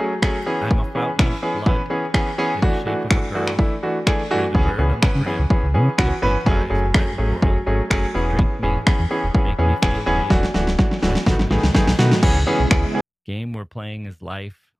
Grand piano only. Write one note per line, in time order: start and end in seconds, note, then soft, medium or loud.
0.00 0.12 F#3 medium
0.00 0.12 A3 medium
0.00 0.12 C#4 medium
0.00 0.12 G#4 medium
0.22 0.36 F#3 loud
0.22 0.36 A3 medium
0.22 0.36 C#4 medium
0.22 0.36 G#4 loud
0.46 0.85 E3 medium
0.46 0.85 B3 medium
0.46 0.86 C#4 medium
0.46 0.86 G#4 loud
0.94 1.08 E3 medium
0.94 1.08 B3 medium
0.94 1.08 C#4 medium
0.94 1.08 G#4 medium
1.18 1.32 E3 medium
1.18 1.32 B3 medium
1.18 1.32 C#4 medium
1.18 1.32 E4 medium
1.42 1.56 E3 medium
1.42 1.56 B3 medium
1.42 1.56 C#4 medium
1.42 1.56 G#4 medium
1.66 1.80 E3 medium
1.66 1.80 B3 medium
1.66 1.80 C#4 medium
1.66 1.80 B4 medium
1.90 2.04 E3 medium
1.90 2.04 B3 medium
1.90 2.04 C#4 medium
1.90 2.04 G#4 medium
2.14 2.28 E3 loud
2.14 2.28 B3 medium
2.14 2.28 C#4 loud
2.14 2.28 G#4 loud
2.38 2.52 E3 loud
2.38 2.52 B3 loud
2.38 2.52 C#4 loud
2.38 2.52 G#4 loud
2.62 2.76 E3 loud
2.62 2.76 A3 medium
2.62 2.76 D4 loud
2.62 2.76 F#4 loud
2.86 3.00 E3 medium
2.86 3.00 A3 medium
2.86 3.00 D4 medium
2.86 3.00 F#4 medium
3.10 3.24 E3 medium
3.10 3.24 A3 medium
3.10 3.24 D4 medium
3.10 3.24 F#4 medium
3.35 3.48 E3 medium
3.35 3.48 A3 medium
3.35 3.48 D4 medium
3.35 3.48 F#4 medium
3.58 3.72 E3 medium
3.58 3.72 A3 medium
3.58 3.72 D4 medium
3.58 3.72 E4 medium
3.82 3.96 E3 medium
3.82 3.96 A3 medium
3.82 3.96 D4 medium
3.82 3.96 F#4 medium
4.06 4.20 E3 loud
4.06 4.20 A3 loud
4.06 4.20 D4 loud
4.06 4.20 G#4 loud
4.30 4.44 E3 loud
4.30 4.44 A3 loud
4.30 4.44 D4 medium
4.30 4.44 F#4 loud
4.54 4.68 E3 loud
4.54 4.68 B3 loud
4.54 4.68 C#4 loud
4.54 4.68 G#4 loud
4.78 4.92 E3 medium
4.78 4.92 B3 medium
4.78 4.92 C#4 medium
4.78 4.92 G#4 medium
5.02 5.16 E3 medium
5.02 5.16 B3 medium
5.02 5.16 C#4 medium
5.02 5.16 B4 medium
5.26 5.40 E3 medium
5.26 5.40 B3 medium
5.26 5.40 C#4 medium
5.26 5.40 G#4 medium
5.50 5.64 E3 medium
5.50 5.64 B3 medium
5.50 5.64 C#4 medium
5.50 5.64 G#4 medium
5.74 5.88 E3 medium
5.74 5.88 B3 medium
5.74 5.88 C#4 medium
5.74 5.88 G#4 medium
5.98 6.12 E3 loud
5.98 6.12 B3 loud
5.98 6.12 C#4 medium
5.98 6.12 F#4 loud
6.22 6.36 E3 loud
6.22 6.36 B3 medium
6.22 6.36 C#4 medium
6.22 6.36 B4 loud
6.46 6.60 F#3 loud
6.46 6.60 A3 loud
6.46 6.60 C#4 loud
6.46 6.60 G#4 loud
6.70 6.84 F#3 medium
6.70 6.84 A3 medium
6.70 6.84 C#4 medium
6.70 6.84 G#4 medium
6.94 7.08 F#3 medium
6.94 7.08 A3 medium
6.94 7.08 C#4 medium
6.94 7.08 G#4 medium
7.18 7.32 F#3 medium
7.18 7.32 A3 medium
7.18 7.32 C#4 medium
7.18 7.32 G#4 medium
7.42 7.56 F#3 medium
7.42 7.56 A3 medium
7.42 7.56 C#4 medium
7.42 7.56 G#4 medium
7.66 7.80 F#3 medium
7.66 7.80 A3 medium
7.66 7.80 C#4 medium
7.66 7.80 G#4 medium
7.90 8.04 F#3 loud
7.90 8.04 A3 loud
7.90 8.04 C#4 loud
7.90 8.04 G#4 loud
8.14 8.53 E3 medium
8.14 8.54 B3 medium
8.14 8.54 C#4 medium
8.14 8.54 G#4 medium
8.63 8.76 E3 medium
8.63 8.76 B3 medium
8.63 8.76 C#4 medium
8.63 8.77 G#4 medium
8.87 9.00 E3 medium
8.87 9.00 B3 medium
8.87 9.00 C#4 medium
8.87 9.01 G#4 medium
9.11 9.24 E3 medium
9.11 9.24 B3 medium
9.11 9.24 C#4 medium
9.11 9.24 G#4 medium
9.35 9.48 E3 medium
9.35 9.48 B3 medium
9.35 9.48 C#4 medium
9.35 9.48 G#4 medium
9.58 9.72 E3 medium
9.58 9.72 B3 medium
9.58 9.72 C#4 medium
9.58 9.72 G#4 medium
9.82 9.96 E3 loud
9.82 9.96 B3 medium
9.82 9.96 C#4 medium
9.82 9.96 G#4 loud
10.06 10.20 E3 loud
10.06 10.20 B3 loud
10.06 10.20 C#4 loud
10.06 10.20 G#4 loud
10.30 10.44 E3 loud
10.30 10.44 A3 loud
10.30 10.44 D4 loud
10.30 10.44 F#4 loud
10.54 10.68 E3 medium
10.54 10.68 A3 medium
10.54 10.68 D4 medium
10.54 10.68 F#4 medium
10.78 10.92 E3 medium
10.78 10.92 A3 medium
10.78 10.92 D4 medium
10.78 10.92 F#4 medium
11.02 11.16 E3 medium
11.02 11.16 A3 medium
11.02 11.16 D4 medium
11.02 11.16 F#4 medium
11.26 11.40 D#3 medium
11.26 11.40 A3 medium
11.26 11.40 B3 medium
11.26 11.40 F#4 medium
11.50 11.64 D#3 medium
11.50 11.64 A3 medium
11.50 11.64 B3 medium
11.50 11.64 G#4 medium
11.74 11.88 D#3 loud
11.74 11.88 A3 loud
11.74 11.88 B3 medium
11.74 11.88 G#4 loud
11.98 12.12 D#3 loud
11.98 12.12 A3 medium
11.98 12.12 B3 loud
11.98 12.12 F#4 loud
12.22 12.36 E3 loud
12.22 12.36 B3 loud
12.22 12.36 C#4 loud
12.22 12.36 G#4 loud
12.46 12.60 E3 loud
12.46 12.60 B3 loud
12.46 12.60 C#4 medium
12.46 12.60 G#4 loud
12.70 12.84 E3 medium
12.70 12.84 B3 medium
12.70 12.84 C#4 medium
12.70 12.84 G#4 medium
12.94 13.01 E3 medium
12.94 13.01 B3 medium
12.94 13.01 C#4 medium
12.94 13.01 G#4 medium